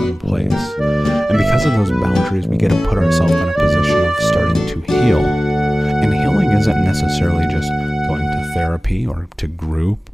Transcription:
0.22 tuba G1
0.50 steel-string acoustic guitar A#3 D4 G4, accordion A#4
0.77 tuba D2, accordion D5
1.05 steel-string acoustic guitar A#3 D4 G4
1.32 tuba G1, accordion E5
1.61 steel-string acoustic guitar B3 E4 G4
1.74 accordion A4
1.87 tuba B1, accordion B4
2.15 steel-string acoustic guitar B3 E4 G4
2.43 tuba A1
2.70 steel-string acoustic guitar C#4 E4 A4
2.76 accordion A4
2.98 tuba E2, accordion C#5
3.28 steel-string acoustic guitar C#4 E4 A4, accordion C#5
3.55 tuba D2, accordion D5
3.89 steel-string acoustic guitar D4 F#4 A4
4.19 tuba A1
4.55 steel-string acoustic guitar D4 F#4 A4
4.88 tuba D2, steel-string acoustic guitar D4 F#4 A4, accordion F#5

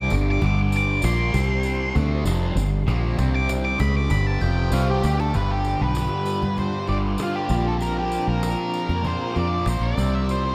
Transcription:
Already playing: distorted electric guitar C3 G3 C4, string machine G3 D4 G4
0.00 lead electric guitar D6
0.10 fingered electric bass G1, distorted electric guitar G2 D3 G3, cajon bass, tambourine
0.31 lead electric guitar D6
0.41 fingered electric bass G1, distorted electric guitar G2 D3 G3, cajon bass, tambourine
0.46 lead electric guitar D6
0.72 cajon slap, tambourine
0.77 lead electric guitar D6
1.02 fingered electric bass A#1, distorted electric guitar A#2 F3 A#3, lead electric guitar C6, cajon slap, tambourine
1.33 fingered electric bass C2, distorted electric guitar C3 G3 C4, string machine G3 C4 C5, cajon bass, tambourine
1.63 cajon slap, tambourine
1.95 fingered electric bass D2, distorted electric guitar D3 A3 D4, string machine D4, cajon bass, tambourine
2.25 fingered electric bass F1, distorted electric guitar F2 C3 F3, cajon slap, tambourine
2.56 fingered electric bass G1, distorted electric guitar G2 D3, cajon slap, tambourine
2.87 fingered electric bass A#1, distorted electric guitar A#2 F3 A#3, cajon bass, tambourine
3.17 fingered electric bass C2, distorted electric guitar C3 G3 C4, string machine C4 C5, cajon bass, tambourine
3.35 lead electric guitar D6
3.49 cajon slap, tambourine
3.65 lead electric guitar D6, cajon slap
3.79 fingered electric bass C#2, distorted electric guitar C#3 G#3 C#4, string machine G4 B4, lead electric guitar B5, cajon bass, tambourine
3.97 lead electric guitar D6
4.09 fingered electric bass G1, distorted electric guitar G2 D3 G3, lead electric guitar B5, cajon bass, tambourine
4.27 lead electric guitar A5
4.41 fingered electric bass F1, distorted electric guitar F2 C3 F3, lead electric guitar G5, cajon slap, tambourine
4.71 fingered electric bass C2, distorted electric guitar C3 G3 C4, lead electric guitar F4, cajon slap, tambourine
4.91 lead electric guitar G4
5.03 fingered electric bass D2, distorted electric guitar D3 A3 D4, cajon slap, tambourine
5.20 lead electric guitar A4, cajon slap
5.34 fingered electric bass G1, distorted electric guitar G2 D3 G3, string machine G3 D4 F4 G4, lead electric guitar B4, cajon bass, tambourine
5.51 lead electric guitar G4
5.65 cajon slap, tambourine
5.81 fingered electric bass B1, lead electric guitar B4
5.95 cajon slap, tambourine
6.25 cajon slap, tambourine
6.43 fingered electric bass G2, cajon bass
6.57 lead electric guitar C5, cajon bass, tambourine
6.87 fingered electric bass G1, distorted electric guitar G2 D3 G3, lead electric guitar D5, cajon slap, tambourine
7.18 distorted electric guitar G2 D3 G3, cajon slap, tambourine
7.23 lead electric guitar F4
7.35 lead electric guitar G4
7.48 fingered electric bass A#1, distorted electric guitar A#2 F3 A#3, string machine C4 A#4, cajon bass, tambourine
7.66 lead electric guitar A4, cajon slap
7.80 lead electric guitar A#4, cajon slap, tambourine
7.99 lead electric guitar G4
8.12 cajon slap, tambourine
8.27 fingered electric bass A#1, lead electric guitar A#4
8.43 cajon slap, tambourine
8.74 cajon slap, tambourine
8.89 fingered electric bass F2, cajon bass
9.03 distorted electric guitar A#2 F3 A#3, cajon bass, tambourine
9.07 lead electric guitar C5
9.19 cajon slap
9.34 fingered electric bass F2, distorted electric guitar A#2 F3 A#3, cajon slap, tambourine
9.39 lead electric guitar D5
9.66 fingered electric bass A#1, lead electric guitar C5, cajon slap, tambourine
9.80 fingered electric bass A#1, lead electric guitar D5
9.96 fingered electric bass C2, distorted electric guitar C3 G3 C4, string machine E4 G4 B5, cajon bass, tambourine
10.15 lead electric guitar E5
10.28 lead electric guitar C5, cajon slap, tambourine

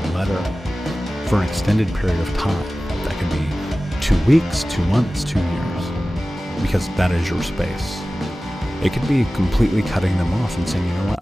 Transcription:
0.04 fingered electric bass F1, overdriven electric guitar F2 C3, snare, ride, cowbell
0.25 fingered electric bass F1, overdriven electric guitar F2 C3 F3, kick, ride
0.35 snare
0.45 fingered electric bass F1, overdriven electric guitar F2 C3, kick, ride, cowbell
0.65 fingered electric bass B1, overdriven electric guitar B2 F#3 B3, kick, ride
0.86 snare, ride, cowbell
1.06 fingered electric bass D2, overdriven electric guitar D3 A3 D4, ride
1.27 fingered electric bass C2, overdriven electric guitar C3 G3 C4, kick, ride, cowbell
1.46 fingered electric bass F1, overdriven electric guitar F2 C3 F3, ride
1.57 kick
1.67 fingered electric bass F1, overdriven electric guitar F2 C3, snare, ride, cowbell
1.88 fingered electric bass F1, overdriven electric guitar F2 C3, kick, ride
2.08 fingered electric bass D2, overdriven electric guitar D3 A3 D4, kick, ride, cowbell
2.29 kick, ride
2.49 snare, ride, cowbell
2.70 ride
2.89 fingered electric bass G1, overdriven electric guitar G2 D3 G3, kick, cowbell, crash
3.10 fingered electric bass A#1, overdriven electric guitar A#2 F3 A#3, ride
3.31 fingered electric bass G1, overdriven electric guitar G2 D3, snare, ride, cowbell
3.51 fingered electric bass G1, overdriven electric guitar G2 D3 G3, kick, ride
3.62 snare
3.71 fingered electric bass G1, overdriven electric guitar G2 D3, kick, ride, cowbell
3.92 fingered electric bass C#2, overdriven electric guitar C#3 G#3 C#4, kick, ride
4.12 snare, ride, cowbell
4.32 fingered electric bass F2, overdriven electric guitar F3 C4 F4, ride
4.53 fingered electric bass D2, overdriven electric guitar D3 A3 D4, kick, ride, cowbell
4.74 fingered electric bass G1, overdriven electric guitar G2 D3 G3, ride
4.84 kick
4.93 fingered electric bass G1, overdriven electric guitar G2 D3, snare, ride, cowbell
5.15 fingered electric bass G1, overdriven electric guitar G2 D3, kick, ride
5.35 fingered electric bass F1, overdriven electric guitar F2 C3 F3, kick, snare, cowbell
5.55 high tom
5.66 high tom
5.76 mid tom, cowbell
5.96 floor tom
6.06 floor tom
6.16 fingered electric bass G1, distorted electric guitar G2 D3, overdriven electric guitar G3 B3 D4 G4, kick, open hi-hat
6.37 distorted electric guitar G2 D3, overdriven electric guitar G3 B3 D4 G4, open hi-hat
6.48 fingered electric bass E1
6.57 distorted electric guitar G2 D3, overdriven electric guitar G3 B3 D4 G4, snare, open hi-hat
6.78 fingered electric bass B1, distorted electric guitar G2 D3, overdriven electric guitar G3 B3 D4 G4, open hi-hat
6.98 fingered electric bass E1, distorted electric guitar G2 D3, overdriven electric guitar G3 B3 D4 G4, kick, open hi-hat
7.18 distorted electric guitar G2 D3, overdriven electric guitar G3 B3 D4 G4, open hi-hat
7.30 fingered electric bass G1
7.38 distorted electric guitar G2 D3, overdriven electric guitar G3 B3 D4 G4, snare, open hi-hat
7.59 distorted electric guitar G2 D3, fingered electric bass G2, overdriven electric guitar G3 B3 D4 G4, open hi-hat
7.79 fingered electric bass G1, distorted electric guitar G2 D3, overdriven electric guitar G3 B3 D4 G4, kick, open hi-hat
8.00 distorted electric guitar G2 D3, overdriven electric guitar G3 B3 D4 G4, open hi-hat
8.12 fingered electric bass E1
8.20 distorted electric guitar G2 D3, overdriven electric guitar G3 B3 D4 G4, snare, open hi-hat
8.41 fingered electric bass B1, distorted electric guitar G2 D3, overdriven electric guitar G3 B3 D4 G4, open hi-hat
8.61 fingered electric bass E1, distorted electric guitar G2 D3, overdriven electric guitar G3 B3 D4 G4, kick, open hi-hat
8.81 distorted electric guitar G2 D3, overdriven electric guitar G3 B3 D4 G4, open hi-hat
8.93 fingered electric bass G1
9.02 distorted electric guitar G2 D3, overdriven electric guitar G3 B3 D4 G4, snare, open hi-hat
9.23 fingered electric bass G1, distorted electric guitar C3, overdriven electric guitar G3 C4 E4 G4, kick, open hi-hat
9.43 fingered electric bass G1, distorted electric guitar C3, overdriven electric guitar G3 C4 E4 G4, kick, open hi-hat
9.64 distorted electric guitar C3, overdriven electric guitar G3 C4 E4 G4, open hi-hat
9.75 fingered electric bass A1
9.84 distorted electric guitar C3, overdriven electric guitar G3 C4 E4 G4, snare, open hi-hat
10.06 fingered electric bass E2, distorted electric guitar C3, overdriven electric guitar G3 C4 E4 G4, open hi-hat
10.26 fingered electric bass A1, distorted electric guitar C3, overdriven electric guitar G3 C4 E4 G4, kick, open hi-hat
10.45 distorted electric guitar C3, overdriven electric guitar G3 C4 E4 G4, open hi-hat
10.58 fingered electric bass C2
10.66 distorted electric guitar C3, overdriven electric guitar G3 C4 E4 G4, snare, open hi-hat
10.88 fingered electric bass F1, distorted electric guitar F2 C3, overdriven electric guitar F3 C4 F4 A4, open hi-hat
11.08 fingered electric bass F1, distorted electric guitar F2 C3, overdriven electric guitar F3 C4 F4 A4, kick, open hi-hat

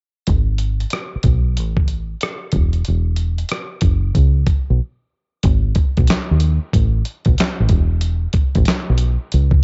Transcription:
0.27 fingered electric bass G#1, kick, closed hi-hat
0.58 closed hi-hat
0.80 closed hi-hat
0.90 cross-stick, closed hi-hat
1.16 muted fingered electric bass stroke
1.23 fingered electric bass B1, kick, closed hi-hat
1.57 fingered electric bass A1, closed hi-hat
1.77 kick
1.88 closed hi-hat
2.21 cross-stick, closed hi-hat
2.52 fingered electric bass E1, kick, closed hi-hat
2.73 closed hi-hat
2.85 fingered electric bass E1, closed hi-hat
3.16 closed hi-hat
3.38 closed hi-hat
3.49 cross-stick, closed hi-hat
3.81 fingered electric bass F#1, kick, closed hi-hat
4.15 fingered electric bass C#2, kick, closed hi-hat
4.47 kick, closed hi-hat
4.70 fingered electric bass B1
5.43 fingered electric bass G#1, kick, closed hi-hat
5.75 kick, closed hi-hat
5.97 fingered electric bass B1, kick, closed hi-hat
6.07 snare, clap, closed hi-hat
6.31 fingered electric bass D#2
6.40 closed hi-hat
6.73 fingered electric bass A1, kick, closed hi-hat
7.05 closed hi-hat
7.25 fingered electric bass B1, kick, closed hi-hat
7.38 muted fingered electric bass stroke, snare, clap, closed hi-hat
7.60 fingered electric bass A1
7.69 fingered electric bass E1, kick, closed hi-hat
8.01 closed hi-hat
8.33 kick, closed hi-hat
8.55 fingered electric bass A1, kick, closed hi-hat
8.65 muted fingered electric bass stroke, snare, clap, closed hi-hat
8.90 fingered electric bass B1
8.98 closed hi-hat
9.32 fingered electric bass C#2, closed hi-hat
9.51 kick

